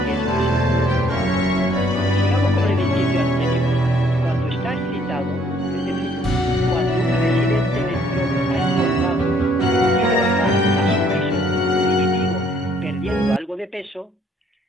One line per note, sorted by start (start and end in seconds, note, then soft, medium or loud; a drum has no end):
0.00 0.23 D2 medium
0.00 0.19 D3 medium
0.00 0.28 F#3 loud
0.00 0.22 B3 medium
0.00 0.28 D4 medium
0.00 0.24 F#4 medium
0.00 0.23 B4 loud
0.00 0.26 B4 medium
0.00 0.26 D5 medium
0.05 1.04 E2 medium
0.05 0.88 A3 loud
0.05 0.16 D4 medium
0.05 0.16 F#4 medium
0.05 0.88 A4 loud
0.05 0.90 C#5 loud
0.05 0.89 A5 loud
0.14 0.27 B3 medium
0.14 1.06 C4 medium
0.14 0.27 D4 medium
0.18 1.01 E4 medium
0.23 0.41 G3 medium
0.23 1.10 G3 loud
0.23 0.36 G3 medium
0.23 0.41 C4 medium
0.23 1.10 E4 loud
0.23 1.10 G4 medium
0.23 1.11 C5 loud
0.27 1.09 E1 loud
0.27 1.09 E2 loud
0.27 0.37 E4 medium
0.38 0.48 C4 medium
0.38 0.48 G4 medium
0.48 0.58 G3 medium
0.48 0.58 E4 medium
0.58 0.68 C4 medium
0.58 0.68 G4 medium
0.69 0.78 G3 medium
0.69 0.78 E4 medium
0.79 0.90 C4 medium
0.79 0.90 G4 medium
0.89 1.87 F#2 medium
0.89 1.10 G3 loud
0.89 1.00 G3 medium
0.89 1.00 E4 medium
0.89 1.11 G4 loud
0.89 1.11 B4 loud
0.89 0.97 G5 loud
0.97 1.89 A#3 medium
0.97 1.11 C4 medium
0.97 1.11 G4 medium
1.02 1.84 E4 medium
1.06 1.94 F#4 medium
1.06 1.51 A#4 loud
1.06 1.72 C#6 loud
1.10 1.93 F#1 loud
1.10 1.93 F#2 medium
1.10 1.25 E3 loud
1.10 1.93 F#3 loud
1.10 1.25 A#3 loud
1.10 1.73 C#4 loud
1.10 1.21 C#4 medium
1.10 1.92 E4 medium
1.10 1.21 E4 medium
1.10 1.73 C#5 loud
1.10 1.72 E5 loud
1.21 1.32 A#3 medium
1.21 1.32 F#4 medium
1.32 1.42 C#4 medium
1.32 1.42 E4 medium
1.42 1.53 A#3 medium
1.42 1.53 F#4 medium
1.52 1.62 C#4 medium
1.52 1.62 E4 medium
1.52 1.93 C#5 medium
1.63 1.74 A#3 medium
1.63 1.74 F#4 medium
1.73 2.71 G2 medium
1.73 2.55 B3 loud
1.73 1.84 C#4 medium
1.73 1.84 E4 medium
1.73 2.56 B4 loud
1.73 2.55 D5 loud
1.73 2.55 B5 loud
1.80 1.94 A#3 medium
1.80 2.73 D4 medium
1.80 1.94 F#4 medium
1.85 2.68 E4 medium
1.90 2.72 G4 medium
1.94 2.76 G1 loud
1.94 2.76 G2 loud
1.94 2.09 E3 medium
1.94 2.76 G3 loud
1.94 2.09 B3 medium
1.94 2.03 D4 medium
1.94 2.04 E4 medium
1.94 2.76 E4 medium
1.94 2.79 D5 loud
2.04 2.15 B3 medium
2.04 2.14 D4 medium
2.15 2.24 D4 medium
2.15 2.26 E4 medium
2.25 2.36 B3 medium
2.25 2.34 D4 medium
2.35 2.45 D4 medium
2.35 2.46 E4 medium
2.46 2.57 B3 medium
2.46 2.56 D4 medium
2.56 4.42 E2 medium
2.56 2.78 A3 loud
2.56 2.66 D4 medium
2.56 2.67 E4 medium
2.56 2.78 A4 loud
2.56 2.78 C#5 loud
2.56 2.65 A5 loud
2.64 2.78 B3 medium
2.64 4.44 C#4 medium
2.64 2.78 D4 medium
2.69 4.46 E4 medium
2.73 2.87 E3 medium
2.73 2.87 E4 medium
2.73 3.60 E4 medium
2.73 4.49 G4 medium
2.73 3.41 E5 loud
2.77 4.49 E1 loud
2.77 4.49 E2 medium
2.77 3.59 E3 loud
2.77 3.61 G3 medium
2.77 3.59 G3 loud
2.77 3.40 C#4 loud
2.77 3.41 C#5 loud
2.77 3.61 C#5 medium
2.77 3.40 C#6 loud
2.88 2.99 G3 medium
2.88 2.99 C#4 medium
2.98 3.09 E3 medium
2.98 3.09 E4 medium
3.09 3.20 G3 medium
3.09 3.20 C#4 medium
3.19 3.30 E3 medium
3.19 3.30 E4 medium
3.30 3.41 G3 medium
3.30 3.41 C#4 medium
3.40 3.52 E3 medium
3.40 3.62 B3 loud
3.40 3.52 E4 medium
3.40 3.62 B4 loud
3.40 3.62 D5 loud
3.40 3.62 B5 loud
3.52 3.62 G3 medium
3.52 3.62 C#4 medium
3.62 4.25 E3 medium
3.62 3.72 E3 medium
3.62 4.48 E3 medium
3.62 4.51 G3 medium
3.62 4.48 G3 medium
3.62 4.26 E4 loud
3.62 3.72 E4 medium
3.62 4.50 E4 medium
3.62 4.26 G4 medium
3.62 4.50 C#5 medium
3.62 4.25 E5 loud
3.73 3.84 G3 medium
3.73 3.84 C#4 medium
3.84 3.95 E3 medium
3.84 3.95 E4 medium
3.95 4.05 G3 medium
3.95 4.05 C#4 medium
4.05 4.15 E3 medium
4.05 4.15 E4 medium
4.16 4.27 G3 medium
4.16 4.27 C#4 medium
4.26 4.38 E3 medium
4.26 4.47 G3 medium
4.26 4.38 E4 medium
4.26 4.48 G4 medium
4.26 4.47 B4 medium
4.26 4.34 G5 medium
4.31 5.18 F#2 medium
4.35 4.49 G3 medium
4.35 5.31 B3 medium
4.35 4.49 C#4 medium
4.40 5.34 D4 medium
4.44 4.92 G3 medium
4.44 5.36 B4 medium
4.44 4.92 B4 medium
4.44 4.92 G5 medium
4.49 6.00 F#1 medium
4.49 5.56 F#2 medium
4.49 4.92 D3 medium
4.49 4.60 F#3 medium
4.49 4.93 B3 medium
4.49 4.92 B3 medium
4.49 4.93 D4 medium
4.49 4.60 D4 medium
4.49 4.92 G4 medium
4.49 4.92 B4 medium
4.60 4.71 B3 medium
4.60 4.71 F#4 medium
4.71 4.82 F#3 medium
4.71 4.82 D4 medium
4.82 4.93 B3 medium
4.82 4.93 F#4 medium
4.92 5.36 D3 medium
4.92 5.59 F#3 medium
4.92 5.03 F#3 medium
4.92 5.39 B3 medium
4.92 5.36 B3 medium
4.92 5.38 D4 medium
4.92 5.03 D4 medium
4.92 5.58 F#4 medium
4.92 5.35 B4 medium
4.92 5.57 B4 medium
4.92 5.58 F#5 medium
5.04 5.15 B3 medium
5.04 5.15 F#4 soft
5.15 5.26 F#3 medium
5.15 5.26 D4 medium
5.19 6.17 F#2 medium
5.23 6.19 A#3 medium
5.23 5.37 B3 soft
5.23 5.37 F#4 medium
5.28 6.21 C#4 medium
5.32 6.23 C#5 medium
5.37 6.03 C#3 medium
5.37 5.47 F#3 medium
5.37 6.03 A#3 medium
5.37 5.47 C#4 medium
5.37 6.02 C#4 medium
5.37 6.01 C#5 medium
5.48 5.59 A#3 medium
5.48 5.59 F#4 medium
5.58 5.79 F#3 medium
5.58 5.70 F#3 medium
5.58 5.70 C#4 medium
5.58 5.79 F#4 medium
5.58 5.64 F#5 medium
5.58 5.67 F#5 medium
5.58 5.79 F#6 medium
5.70 5.81 A#3 medium
5.70 5.81 F#4 medium
5.80 5.91 F#3 medium
5.80 6.23 G3 medium
5.80 5.91 C#4 medium
5.80 6.24 G4 medium
5.80 6.23 G5 medium
5.80 6.24 G6 medium
5.91 6.02 A#3 medium
5.91 6.02 F#4 medium
6.02 6.13 F#3 medium
6.02 6.13 C#4 medium
6.13 6.24 A#3 medium
6.13 6.24 F#4 medium
6.24 6.32 B1 loud
6.24 7.95 B2 medium
6.24 6.88 F#3 loud
6.24 7.89 F#3 loud
6.24 7.90 F#3 loud
6.24 6.32 B3 medium
6.24 6.32 D4 medium
6.24 7.90 D4 loud
6.24 6.86 F#4 loud
6.24 7.95 D5 medium
6.24 6.86 F#5 loud
6.24 6.64 F#5 loud
6.24 6.66 F#5 loud
6.24 6.86 F#6 loud
6.24 concert bass drum medium
6.24 crash medium
6.45 6.53 B1 medium
6.45 7.29 B3 medium
6.45 6.53 B3 medium
6.45 6.53 D4 medium
6.66 6.74 B1 medium
6.66 6.75 B3 medium
6.66 6.75 D4 medium
6.66 7.50 B4 medium
6.66 7.08 D5 loud
6.87 6.96 B1 medium
6.87 7.71 E3 loud
6.87 6.96 B3 medium
6.87 6.96 D4 medium
6.87 7.71 D4 medium
6.87 7.55 E4 loud
6.87 7.71 E5 loud
6.87 7.72 E6 loud
7.09 7.17 B1 medium
7.09 7.95 F#3 medium
7.09 7.17 B3 medium
7.09 7.17 D4 medium
7.09 7.91 B4 loud
7.30 7.38 B1 medium
7.30 7.95 B3 medium
7.30 7.38 B3 medium
7.30 7.38 D4 medium
7.51 7.59 B1 medium
7.51 7.60 B3 medium
7.51 7.59 D4 medium
7.51 7.95 B4 medium
7.72 7.80 B1 medium
7.72 7.93 D3 medium
7.72 7.80 B3 medium
7.72 7.92 D4 loud
7.72 7.80 D4 medium
7.72 7.95 D4 medium
7.72 7.93 D5 loud
7.72 7.94 D5 loud
7.72 7.80 D6 loud
7.93 8.01 E2 medium
7.93 8.76 E2 loud
7.93 8.56 C#3 loud
7.93 9.57 G3 loud
7.93 9.58 G3 loud
7.93 8.02 C#4 medium
7.93 8.56 C#4 loud
7.93 9.61 C#4 loud
7.93 8.02 G4 medium
7.93 8.55 C#5 loud
7.93 9.16 C#5 loud
7.93 8.55 C#5 loud
7.93 9.62 C#5 medium
7.93 8.55 C#6 loud
8.14 8.23 E2 medium
8.14 8.96 C#4 medium
8.14 8.23 C#4 medium
8.14 8.23 G4 medium
8.35 8.44 E2 medium
8.35 8.43 C#4 medium
8.35 9.17 G4 medium
8.35 8.43 G4 medium
8.56 8.65 E2 medium
8.56 8.77 F#3 loud
8.56 8.64 C#4 medium
8.56 9.38 E4 medium
8.56 8.65 F#4 loud
8.56 8.64 G4 medium
8.56 8.76 F#5 loud
8.56 8.77 F#5 loud
8.56 8.77 F#6 loud
8.77 9.62 E2 medium
8.77 8.85 E2 loud
8.77 8.98 E3 loud
8.77 8.85 C#4 medium
8.77 8.86 E4 medium
8.77 8.85 G4 medium
8.77 8.85 E5 medium
8.77 8.98 E5 loud
8.77 8.98 E6 loud
8.98 9.06 E2 loud
8.98 9.80 C#4 medium
8.98 9.06 C#4 medium
8.98 9.06 G4 medium
9.18 9.27 E2 loud
9.18 9.27 C#4 loud
9.18 11.33 G4 medium
9.18 9.27 G4 loud
9.18 9.62 B4 loud
9.39 9.48 E2 medium
9.39 9.47 C#4 medium
9.39 10.22 E4 medium
9.39 9.48 G4 medium
9.60 10.46 F#2 loud
9.60 9.69 F#2 loud
9.60 10.46 E3 loud
9.60 10.45 E3 loud
9.60 10.00 F#3 loud
9.60 9.68 A#3 loud
9.60 10.43 A#3 loud
9.60 9.68 E4 loud
9.60 9.99 F#4 loud
9.60 10.02 A#4 loud
9.60 10.46 A#4 loud
9.60 9.99 F#5 loud
9.60 10.00 F#5 loud
9.60 9.99 F#6 loud
9.81 9.89 F#2 loud
9.81 9.90 A#3 medium
9.81 10.46 C#4 medium
9.81 9.89 E4 loud
10.01 10.10 F#2 loud
10.01 10.11 A#3 loud
10.01 10.45 A#3 loud
10.01 10.11 E4 loud
10.01 10.46 A#4 medium
10.01 10.44 A#4 loud
10.01 10.46 C#5 loud
10.01 10.44 A#5 loud
10.01 10.43 A#6 loud
10.23 10.31 F#2 loud
10.23 10.31 A#3 medium
10.23 10.46 E4 medium
10.23 10.32 E4 loud
10.44 10.52 G2 loud
10.44 11.33 G2 loud
10.44 11.30 D3 loud
10.44 11.32 D3 loud
10.44 10.88 G3 loud
10.44 10.53 B3 loud
10.44 11.31 B3 loud
10.44 10.53 D4 loud
10.44 10.87 G4 loud
10.44 11.30 B4 loud
10.44 11.31 B4 loud
10.44 10.87 G5 loud
10.44 10.86 G6 loud
10.66 10.74 G2 loud
10.66 11.33 B3 medium
10.66 10.74 B3 medium
10.66 10.74 D4 medium
10.87 10.96 G2 loud
10.87 11.09 E3 loud
10.87 10.95 B3 loud
10.87 10.95 D4 medium
10.87 11.09 E4 loud
10.87 11.09 E5 loud
10.87 10.96 E6 loud
11.09 11.17 G2 medium
11.09 11.31 D3 loud
11.09 11.17 B3 medium
11.09 11.17 D4 medium
11.09 11.31 D4 medium
11.09 11.31 D5 loud
11.09 11.18 D5 medium
11.09 11.18 D6 medium
11.31 11.39 F#2 medium
11.31 13.08 F#2 medium
11.31 12.81 C#3 medium
11.31 12.85 C#3 loud
11.31 12.60 F#3 loud
11.31 12.82 A#3 loud
11.31 11.39 C#4 medium
11.31 12.63 F#4 loud
11.31 12.81 A#4 medium
11.31 11.39 A#4 medium
11.31 12.82 A#4 loud
11.31 12.63 F#5 loud
11.31 12.60 F#5 loud
11.31 12.60 F#6 loud
11.53 11.61 F#2 medium
11.53 11.61 C#4 medium
11.53 12.40 C#4 medium
11.53 11.61 A#4 medium
11.75 11.83 F#2 medium
11.75 11.83 C#4 medium
11.75 11.83 A#4 medium
11.75 12.62 A#4 medium
11.97 12.05 F#2 medium
11.97 12.05 C#4 medium
11.97 12.83 F#4 medium
11.97 12.05 A#4 medium
12.19 12.28 F#2 medium
12.19 13.05 C#3 medium
12.19 12.28 C#4 medium
12.19 12.27 A#4 medium
12.41 12.49 F#2 medium
12.41 13.36 C#4 medium
12.41 12.49 C#4 medium
12.41 12.49 A#4 medium
12.63 12.71 F#2 medium
12.63 12.71 C#4 medium
12.63 13.36 A#4 medium
12.63 12.71 A#4 medium
12.84 12.92 F#2 medium
12.84 12.92 C#4 medium
12.84 13.36 F#4 medium
12.84 12.92 A#4 medium
13.06 13.10 C#2 medium
13.06 13.36 C#3 medium
13.06 13.21 E3 medium
13.06 13.36 E3 medium
13.06 13.36 G#3 loud
13.06 13.10 A#3 medium
13.06 13.36 A#3 medium
13.06 13.36 G#4 loud
13.06 13.36 A#4 medium
13.06 13.21 A#4 medium
13.06 13.36 C#5 loud
13.06 13.36 G#5 loud
13.06 13.36 G#6 loud
13.28 13.36 E4 medium